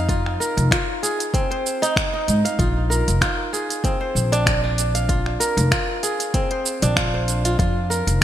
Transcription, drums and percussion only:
0.09 kick, closed hi-hat, shaker
0.26 finger snap
0.42 shaker
0.58 closed hi-hat, shaker
0.71 finger snap, kick, closed hi-hat, shaker
1.03 closed hi-hat, shaker
1.20 closed hi-hat, shaker
1.34 kick, closed hi-hat, shaker
1.52 closed hi-hat
1.66 shaker
1.83 closed hi-hat, shaker
1.96 finger snap, kick, closed hi-hat, shaker
2.28 closed hi-hat, shaker
2.45 closed hi-hat, shaker
2.59 kick, closed hi-hat, shaker
2.92 shaker
3.08 closed hi-hat, shaker
3.21 finger snap, kick, closed hi-hat, shaker
3.54 shaker
3.70 closed hi-hat, shaker
3.84 kick, closed hi-hat, shaker
4.16 shaker
4.33 closed hi-hat, shaker
4.46 finger snap, kick, closed hi-hat, shaker
4.78 closed hi-hat, shaker
4.95 closed hi-hat, shaker
5.09 kick, closed hi-hat, shaker
5.26 finger snap
5.41 closed hi-hat, shaker
5.58 closed hi-hat, shaker
5.71 finger snap, kick, closed hi-hat, shaker
6.03 closed hi-hat, shaker
6.20 closed hi-hat, shaker
6.34 kick, closed hi-hat, shaker
6.51 closed hi-hat
6.66 shaker
6.82 closed hi-hat, shaker
6.96 finger snap, kick, closed hi-hat, shaker
7.28 closed hi-hat, shaker
7.45 closed hi-hat, shaker
7.59 kick, closed hi-hat, shaker
7.91 shaker
8.08 closed hi-hat, shaker

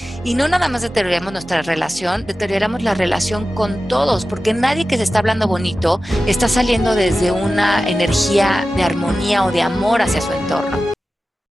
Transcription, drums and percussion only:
2.16 taiko
4.13 taiko
5.12 taiko low-mid
5.45 taiko high
5.78 taiko low
6.11 concert bass drum, taiko, crash
6.77 taiko low
7.10 taiko
8.08 taiko
8.75 taiko low
9.08 taiko
10.07 taiko
10.73 taiko low

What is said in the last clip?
Y no nada más deterioramos nuestra relación, deterioramos la relación con todos, porque nadie que se está hablando bonito está saliendo desde una energía de armonía o de amor hacia su entorno.